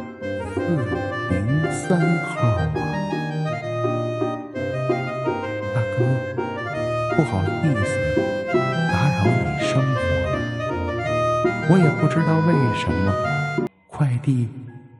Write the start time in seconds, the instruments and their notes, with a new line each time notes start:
0.21 bass clarinet G2, upright piano G2, accordion C5
0.39 bass clarinet G2, accordion A#4
0.43 bass clarinet F2, accordion G#4
0.47 bass clarinet G2, accordion A#4
0.56 bass clarinet G2, upright piano C4 D4 F4 G4, accordion C5
0.76 bass clarinet G#2 A#2, accordion C5 D5
0.84 bass clarinet A#2, accordion D5
0.91 bass clarinet G2, upright piano C4 D4 F4 G4, accordion C5
1.11 bass clarinet A#2, accordion D5
1.29 upright piano D2, bass clarinet G2, accordion C5
1.47 bass clarinet A#2, accordion D5
1.63 upright piano C4 D4 F4 G4, accordion F5
1.67 bass clarinet D3
1.82 bass clarinet D#3, accordion G5
2.00 bass clarinet D3, upright piano C4 D4 F4 G4, accordion F5
2.36 upright piano D#2, bass clarinet A#2, accordion D#5
2.57 bass clarinet D#3, accordion G5
2.75 bass clarinet D#3, upright piano A#3 D4 D#4 G4, accordion G#5
2.93 bass clarinet G3, accordion A#5
3.10 bass clarinet D#3, upright piano A#3 D4 D#4 G4, accordion G#5
3.30 bass clarinet D#3, accordion G5
3.45 upright piano A#2, bass clarinet A#2, accordion D#5
3.52 bass clarinet D3, accordion F5
3.62 bass clarinet A#2, accordion D#5
3.83 upright piano A#3 D4 D#4 G4
4.20 upright piano A#3 D4 D#4 G4
4.55 bass clarinet G2, upright piano C3, accordion C5
4.73 bass clarinet C3, accordion D#5
4.88 bass clarinet C3, upright piano A#3 C4 D#4 G4, accordion F5
5.06 bass clarinet C3, accordion D#5
5.25 bass clarinet G2, upright piano A#3 C4 D#4 G4, accordion A#4
5.42 bass clarinet G#2, accordion C5
5.61 upright piano G2, accordion C5
5.65 bass clarinet G2
6.00 upright piano A#3 C4 D#4 G4
6.37 bass clarinet G2, upright piano A#3 C4 D#4 G4, accordion A#4
6.57 bass clarinet A#2, accordion D5
6.66 bass clarinet D3, accordion F5
6.73 upright piano D#2, bass clarinet A#2, accordion D#5
7.09 bass clarinet A#2, upright piano A#3 D#4 F4 G4, accordion F5
7.28 bass clarinet D#3, accordion G5
7.45 bass clarinet A#2, upright piano A#3 D#4 F4 G4, accordion F5
7.63 bass clarinet A#2, accordion D5
7.67 bass clarinet G#2, accordion C5
7.73 bass clarinet A#2, accordion D5
7.81 bass clarinet G2, upright piano C3, accordion C5
8.16 upright piano G3 C4 E4 G4
8.48 accordion F5
8.52 bass clarinet C3 D3, upright piano G3 C4 E4 G4, accordion E5
8.72 bass clarinet E3, accordion G5
8.88 upright piano F2, bass clarinet F3, accordion G#5
9.25 bass clarinet C3, upright piano G#3 C4 D#4 F4, accordion F5
9.44 bass clarinet D3, accordion F5
9.59 bass clarinet C3, upright piano G#3 C4 D#4 F4, accordion D#5
9.78 bass clarinet A#2, accordion D5
9.96 upright piano A#2, accordion C5
10.00 bass clarinet F2
10.24 bass clarinet C3, accordion D#5
10.32 bass clarinet A#2, upright piano A#3 C4 D4 F4, accordion D5
10.59 accordion D#5
10.66 bass clarinet C3, upright piano A#3, accordion A#4
10.71 bass clarinet F2, upright piano C4 D4 F4
10.87 accordion D5
10.92 bass clarinet A#2
10.98 accordion F5
11.03 bass clarinet D3, accordion D#5
11.08 upright piano D#2, bass clarinet A#2
11.44 bass clarinet A#2, upright piano G3 A#3 D#4 G4, accordion F5
11.62 bass clarinet D#3, accordion G5
11.80 bass clarinet A#2, upright piano G3 A#3 D#4 G4, accordion F5
11.99 bass clarinet C3, accordion D#5
12.17 bass clarinet G#2, upright piano G#2, accordion B4
12.52 upright piano G#3 B3 D#4 G#4
12.88 bass clarinet G#2, upright piano G#3 B3 D#4 G#4, accordion B4
13.06 bass clarinet B2, accordion D#5
13.23 upright piano A#2, accordion F5
13.27 bass clarinet D3
13.58 upright piano G3 A#3 D4 F4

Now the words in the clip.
四零三号啊，大哥，不好意思，打扰你生活了。我也不知道为什么快递